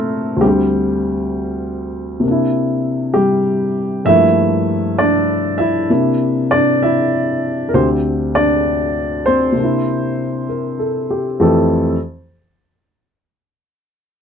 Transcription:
Already playing: A#2 C3 A3 A#3 C4 D4 E4 A4 A#4 C5
0.36 D2
0.40 D3 G3 C4 G4
0.48 G4
2.20 C3 A#3
2.27 D4 E4
3.14 G3 G4
4.05 G2 F3 A3 E4 E5
4.10 A#3
4.99 D4 D5
5.58 E4 E5
5.90 C3 A#3 D4 E4
6.51 D4 D5
6.83 E4 E5
7.69 A#4
7.74 D2 D3 C4 G4 C5
8.35 D4 D5
9.26 C4 C5
9.52 C3
9.57 A#3 D4
9.64 E4
10.49 A#4
10.79 A4
11.10 G4
11.40 F2 E3 A3 G4 A4

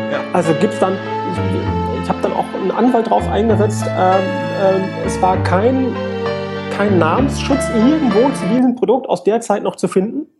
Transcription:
Already playing: A2 C#3 E4 A4 C#5
0.13 C#4 D5
0.43 A3 C#5
0.74 C#4
1.04 A3 A4
1.35 G2 E4 A#4
1.61 A#4
1.66 F2 C4 F4 A4
1.96 C4
2.27 A3
2.57 C4
2.88 A3
3.18 E2 F4
3.50 A2 C#4 E4 A5
3.80 A3 E5
4.11 C#4 C#5
4.41 E3
4.72 E4
5.03 D2 C#4 A#4
5.34 G2 D4 G4 A#4
5.64 G3
5.94 A#3 C5
6.26 D3 D5
6.56 D4
6.88 A2
7.17 D2 D3 F3 A3 E4 A4
7.49 F3 E5
7.80 A3 C5
8.10 F3 D5
8.42 E4

